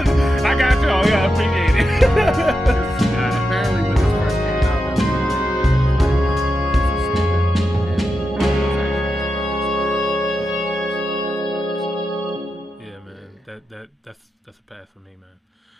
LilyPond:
<<
  \new Staff \with { instrumentName = "Horn section" } { \time 6/8 \key des \major \tempo 4. = 56 << { des''4. bes'4 aes'8 | ges'4. ges'4 r8 | ees''4. c''4 c''8 | des''2~ des''8 r8 |
des''2.~ | des''2. | } \\ { <f' aes'>4. des'4. | <bes des'>4. <bes des'>4. | <ges' c''>4. <ees' ges'>4. | <f' aes'>2~ <f' aes'>8 r8 |
r2. | r2. | } >> }
  \new Staff \with { instrumentName = "Grand piano" } { \time 6/8 \key des \major <aes des' f' aes'>4. <aes ces' des' f' aes'>4. | <bes des' ges' bes' f''>2. | <aes c' ees' ges' g' aes'>2. | <aes des' f' aes'>2. |
<aes des' f' aes'>2.~ | <aes des' f' aes'>2. | }
  \new Staff \with { instrumentName = "Grand piano" } { \clef bass \time 6/8 \key des \major des4. r4. | r2. | aes,4. r4. | des4. r4. |
des,2.~ | des,2. | }
  \new Staff \with { instrumentName = "Tonewheel organ" } { \time 6/8 \key des \major <aes des' fes' f' des''>4. <aes ces' des' ees' f'>4. | <ges des' aes' bes' f''>2. | <ges c' ees' aes'>2. | <ees f aes des' aes'>2. |
<f aes des' aes'>2.~ | <f aes des' aes'>2. | }
  \new Staff \with { instrumentName = "Fingered electric bass" } { \clef bass \time 6/8 \key des \major des,4. f,,4 f,,8 | ges,,4. bes,,4 g,,8 | aes,,4. c,4 c,8 | des,4. f,4 c,8 |
des,2.~ | des,2. | }
  \new DrumStaff \with { instrumentName = "Drums" } \drummode { \time 6/8 <hh bd>8 hh8 <hh bd>8 <hh sn>8 hh8 <hh bd>8 | <hh bd>8 hh8 <hh bd>8 <hh sn>8 hh8 hh8 | <hh bd>8 hh8 <hh bd>8 <hh sn>8 hh8 <hh bd>8 | <hh bd>8 hh8 <hh bd>8 sn8 sn16 toml16 sn8 |
<cymc sn>4. r4. | r4. r4. | }
>>